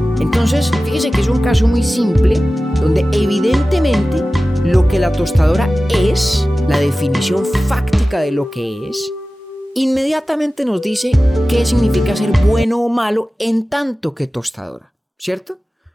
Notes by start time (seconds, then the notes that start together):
Already playing: A1 D3 F#3 A3 C4 D4 F#4 A4 F#5 A5 D6
0.14 A3 C4 F#4, shaker
0.33 E2 D3 A3 C4 F#4 B4, cross-stick, closed hi-hat, shaker
0.56 shaker
0.72 D3 A3 C4 F#4 A4, cross-stick, closed hi-hat, shaker
0.95 A3 C4 F#4, shaker
1.13 C2 D3 A3 C4 F#4 A4, cross-stick, closed hi-hat, shaker
1.35 shaker
1.51 D2 D3 F#3 A3 C4 D4 E6, kick, closed hi-hat, shaker
1.55 F#4 A4 B4
1.75 A3 C4 F#4, shaker
1.94 closed hi-hat, shaker
1.98 A4
2.15 D2 A3 C4 F#4, kick, shaker
2.34 D3 A3 C4 F#4, closed hi-hat, shaker
2.57 shaker
2.73 D2 D3 A3 C4 F#4, closed hi-hat, shaker
2.98 shaker
3.13 F#4, closed hi-hat, shaker
3.36 A3 C4 F#4, shaker
3.53 D2 D3 A3 C4, cross-stick, closed hi-hat, shaker
3.57 F#4 D5
3.77 shaker
3.93 D3 F#3 A3 C4 D4 F#4 C5, cross-stick, closed hi-hat, shaker
4.16 A3 C4 F#4, shaker
4.34 F#1 D3 A3 C4 F#4 C5, cross-stick, closed hi-hat, shaker
4.55 shaker
4.72 G1 G3 B3 D4 F#4 G4 B4 D5 F#5 D6, kick, closed hi-hat, shaker
4.77 B4 D5
4.95 shaker
5.14 B4, closed hi-hat, shaker
5.35 F#1 B3 D4 F#4, kick, shaker
5.53 D2 G3 B3 D4 F#4, closed hi-hat, shaker
5.76 shaker
5.93 B1 G3 B3 D4 F#4 A4, cross-stick, closed hi-hat, shaker
6.16 shaker
6.33 D2 G4, closed hi-hat, shaker
6.56 B3 D4 F#4, shaker
6.73 F#2 B3 D4 F#4 B4, cross-stick, closed hi-hat, shaker
6.97 shaker
7.13 G3 B3 D4 F#4 A4, cross-stick, closed hi-hat, shaker
7.36 B3 D4 F#4, shaker
7.53 C2 G3 B3 D4 F#4, cross-stick, closed hi-hat, shaker
7.74 shaker
7.93 G4, kick, snare
10.75 B4
11.12 D2 D3 A3 C4 D4 F#4 A4 C5 F#5 A5 D6, kick, ride, shaker
11.18 D5
11.35 A4, shaker
11.52 D3 A3 C4 F#4, ride, shaker
11.75 C2, shaker
11.93 D3 A3 C4 F#4 A4, ride, shaker
12.16 C5, shaker
12.34 D2 D3 A3 C4 F#4 D5, kick, cross-stick, ride, shaker
12.56 A3 C4 F#4, shaker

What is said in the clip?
Entonces, fíjese que es un caso muy simple donde evidentemente lo que la tostadora es, la definición fáctica de lo que es, inmediatamente nos dice qué significa ser bueno o malo en tanto que tostadora, ¿cierto?